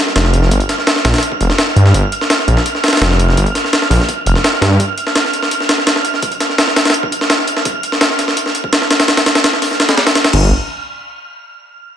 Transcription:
Already playing: synth texture F6
0.07 snare
0.16 detuned saw bass F1, snare, closed hi-hat
0.25 snare
0.34 closed hi-hat
0.43 snare
0.51 detuned saw bass G1, kick, closed hi-hat
0.60 closed hi-hat
0.69 snare, closed hi-hat
0.78 snare
0.87 snare, closed hi-hat
0.96 snare
1.05 detuned saw bass A#1, snare, closed hi-hat
1.14 snare, closed hi-hat
1.18 snare, closed hi-hat
1.23 closed hi-hat
1.32 kick
1.40 detuned saw bass F1, closed hi-hat
1.50 snare
1.58 snare, closed hi-hat
1.68 snare
1.76 detuned saw bass G2, closed hi-hat
1.86 snare
1.94 detuned saw bass G1, kick, closed hi-hat
2.12 closed hi-hat
2.21 snare
2.30 snare, closed hi-hat
2.39 snare
2.48 detuned saw bass A#1, closed hi-hat
2.57 snare
2.66 closed hi-hat
2.75 snare
2.84 snare, closed hi-hat
2.88 snare, closed hi-hat
2.93 snare, closed hi-hat
2.97 detuned saw bass F1, snare, closed hi-hat
3.02 snare, closed hi-hat
3.11 snare
3.19 closed hi-hat
3.29 snare
3.37 detuned saw bass G1, kick, closed hi-hat
3.46 closed hi-hat
3.55 snare, closed hi-hat
3.64 snare
3.73 snare, closed hi-hat
3.82 snare
3.90 detuned saw bass A#1, snare, open hi-hat
4.00 snare
4.09 kick, closed hi-hat
4.26 detuned saw bass F1, closed hi-hat
4.35 snare
4.44 snare, closed hi-hat
4.53 snare
4.61 detuned saw bass G2, snare, closed hi-hat
4.71 snare
4.80 kick, closed hi-hat
4.98 closed hi-hat
5.07 snare
5.15 snare, closed hi-hat
5.25 snare
5.33 closed hi-hat
5.43 snare
5.51 closed hi-hat
5.60 snare
5.69 snare, closed hi-hat
5.78 snare
5.87 snare, closed hi-hat
5.96 snare
6.05 closed hi-hat
6.14 snare
6.23 kick, closed hi-hat
6.32 closed hi-hat
6.40 snare, closed hi-hat
6.50 snare
6.58 snare, closed hi-hat
6.68 snare
6.76 snare, closed hi-hat
6.85 snare, closed hi-hat
6.90 snare, closed hi-hat
6.94 closed hi-hat
7.03 kick
7.12 closed hi-hat
7.21 snare
7.30 snare, closed hi-hat
7.39 snare
7.48 closed hi-hat
7.57 snare
7.65 kick, closed hi-hat
7.83 closed hi-hat
7.92 snare
8.01 snare, closed hi-hat
8.10 snare
8.19 snare, closed hi-hat
8.28 snare
8.37 closed hi-hat
8.46 snare
8.55 closed hi-hat
8.64 kick
8.73 snare, closed hi-hat
8.82 snare
8.91 snare, closed hi-hat
9.00 snare, closed hi-hat
9.08 snare, closed hi-hat
9.17 snare, closed hi-hat
9.26 snare, closed hi-hat
9.35 snare, closed hi-hat
9.44 snare, closed hi-hat
9.53 snare
9.62 snare, open hi-hat
9.71 snare
9.80 snare, closed hi-hat
9.89 snare, closed hi-hat
9.97 snare, closed hi-hat
10.07 snare, closed hi-hat
10.15 snare, closed hi-hat
10.24 snare, closed hi-hat
10.33 detuned saw bass G1, kick, crash

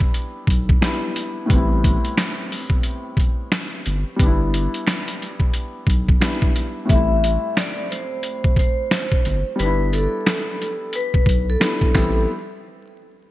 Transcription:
Already playing: upright piano G3 B3 D4 E4
0.00 kick
0.14 closed hi-hat
0.47 sub bass B1, kick, closed hi-hat
0.69 kick
0.81 upright piano G3 B3 D4, finger snap, snare, closed hi-hat
0.86 upright piano E4
1.16 closed hi-hat
1.46 upright piano A2 G3
1.50 sub bass A1, upright piano B3 C4, kick, closed hi-hat
1.55 upright piano E4
1.84 kick, closed hi-hat
2.05 closed hi-hat
2.17 finger snap, snare, closed hi-hat
2.52 open hi-hat
2.70 kick
2.83 closed hi-hat
3.17 kick, closed hi-hat
3.52 finger snap, snare, closed hi-hat
3.86 sub bass G1, closed hi-hat
4.16 sub bass G1, upright piano G3 B3, kick, closed hi-hat
4.23 upright piano D4 E4
4.54 closed hi-hat
4.74 closed hi-hat
4.87 finger snap, snare, closed hi-hat
5.08 closed hi-hat
5.22 closed hi-hat
5.40 kick
5.54 closed hi-hat
5.87 sub bass B1, kick, closed hi-hat
6.09 kick
6.20 upright piano G3 B3 D4, finger snap, snare, closed hi-hat
6.25 upright piano E4
6.42 kick
6.56 closed hi-hat
6.85 upright piano A2 G3
6.89 sub bass A1, upright piano A3 C4, vibraphone E5, kick, closed hi-hat
6.95 upright piano E4
7.24 closed hi-hat
7.57 vibraphone D5, finger snap, snare, closed hi-hat
7.91 vibraphone C5, closed hi-hat
8.23 closed hi-hat
8.44 kick
8.56 vibraphone C5, kick, closed hi-hat
8.91 finger snap, snare, closed hi-hat
9.12 kick
9.25 sub bass G1, closed hi-hat
9.56 sub bass G1, upright piano G3 B3, vibraphone B4, closed hi-hat
9.62 upright piano D4 E4
9.93 vibraphone A4, closed hi-hat
10.26 finger snap, snare, closed hi-hat
10.62 closed hi-hat
10.93 vibraphone B4, closed hi-hat
11.14 kick
11.26 sub bass B1, kick, closed hi-hat
11.50 vibraphone A4
11.60 upright piano G3 B3 D4, finger snap, snare, closed hi-hat
11.65 upright piano E4
11.81 kick
11.95 sub bass A1, upright piano G3 B3 C4 E4, vibraphone A4, finger snap, kick, snare

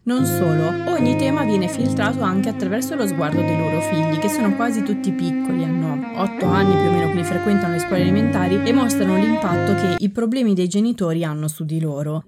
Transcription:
0.15 grand piano G#2 D#3 G#3 C4, cello F4
0.97 grand piano G#2 D#3 G#3 C4, cello D#4
1.75 cello C4
1.79 grand piano G#2 D#3 G#3 C4
2.92 cello C#4
3.31 grand piano G#2 F3 A#3 C#4, cello D#4
4.46 cello C#4
4.85 cello C4
6.02 cello A#3
6.41 grand piano G2 D#3 A#3 C#4, cello G4
7.20 cello F4
7.95 grand piano G2 D#3 A#3 C#4, cello C#4
9.09 cello D#4
9.47 grand piano G#2 D#3 C4, cello F4

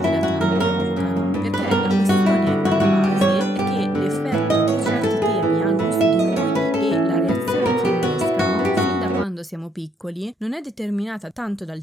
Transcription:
Already playing: nylon-string guitar F#2 F#4
0.03 nylon-string guitar F#3 A#3 C#4 E4 F#4
0.22 nylon-string guitar F#4, muted nylon-string guitar stroke
0.40 nylon-string guitar F#3 A#3 C#4 F#4 A#4
0.50 nylon-string guitar C#3 F#3 A#3 C#4 F#4
0.55 nylon-string guitar C#3 F#3 A#3 C#4 F#4
0.59 nylon-string guitar F#2 C#3 F#3 A#3 C#4 F#4 A#4
0.78 nylon-string guitar F#3 A#3 C#4 F#4
0.96 nylon-string guitar C#3 C#4, muted nylon-string guitar stroke
1.15 nylon-string guitar F#3 A#3 C#4 F#4
1.34 nylon-string guitar G2 D4, muted nylon-string guitar stroke
1.54 nylon-string guitar B2 B4
1.58 nylon-string guitar D3 G3 B3 G4
1.62 nylon-string guitar B2 D3 G3 B3 G4
1.66 nylon-string guitar B2 D3 G3 B3 G4
1.71 nylon-string guitar G2 B2 D3 G3 B3 G4 A#4
1.89 nylon-string guitar D3 G3 B3 G4
2.08 nylon-string guitar G2 B2 D3 G3 B3 F#4
2.26 nylon-string guitar E4
2.45 nylon-string guitar D3 G3 B3 G4
2.63 nylon-string guitar F#4, muted nylon-string guitar stroke
2.71 nylon-string guitar E4
2.80 nylon-string guitar G3 D4 F#4, muted nylon-string guitar stroke
3.04 nylon-string guitar B2 D3 G3 B3 G4
3.10 nylon-string guitar B2 D3 G3 B3 G4
3.15 nylon-string guitar B2 D3 G3 B3 G4
3.19 nylon-string guitar G2 B2 D3 G3 B3 G4 C#5
3.38 nylon-string guitar D3 G3 B3 D4 G4 B4
3.56 nylon-string guitar G2 B2 D3 G3 B3 G4
3.77 nylon-string guitar D4
3.94 nylon-string guitar D3 G3 B3 G4
4.12 nylon-string guitar G4, muted nylon-string guitar stroke
4.31 nylon-string guitar A2 E3 B3 C#4 E4 B4
4.50 nylon-string guitar D#5
4.67 nylon-string guitar E3 B3 C#4 E4 C#5
4.77 nylon-string guitar E3 B3 C#4 E4
4.82 nylon-string guitar E3 B3 C#4 E4
4.86 nylon-string guitar A2 E3 B3 C#4 E4 B4
5.03 nylon-string guitar A4, muted nylon-string guitar stroke
5.22 nylon-string guitar G#4
5.42 nylon-string guitar E3 B3 C#4 E4
5.61 nylon-string guitar B3 C#4 E4
5.79 nylon-string guitar A2 E3 A3 B3 C#4 E4 B4
6.01 nylon-string guitar E5
6.17 nylon-string guitar E3 B3 C#4 E4 D#5
6.27 nylon-string guitar E3 B3 C#4 E4
6.31 nylon-string guitar E3 B3 C#4 E4
6.35 nylon-string guitar A2 E3 B3 C#4 E4 C#5
6.54 nylon-string guitar B4, muted nylon-string guitar stroke
6.74 nylon-string guitar A4
6.91 nylon-string guitar E3 B3 C#4 E4
7.10 nylon-string guitar B3 C#4 E4
7.28 nylon-string guitar B2, muted nylon-string guitar stroke
7.48 nylon-string guitar B4
7.52 nylon-string guitar D3 B3 C#4 F#4
7.57 nylon-string guitar D3 B3 C#4 F#4
7.61 nylon-string guitar D3 B3 C#4 F#4
7.65 nylon-string guitar B2 D3 B3 C#4 F#4 A#4
7.85 nylon-string guitar B3 G4
8.02 nylon-string guitar B2 D3 B3 C#4 F#4
8.21 nylon-string guitar B3 C#4 E4 F#4
8.39 nylon-string guitar F#2 F#4, muted nylon-string guitar stroke
8.58 nylon-string guitar B3 C#4 F#4
8.65 nylon-string guitar G4
8.77 nylon-string guitar F#2 F#4, muted nylon-string guitar stroke
9.04 nylon-string guitar C#3 F#3 A#3 C#4 F#4
9.09 nylon-string guitar C#3 F#3 A#3 C#4 F#4
9.13 nylon-string guitar F#2 C#3 F#3 A#3 C#4 F#4

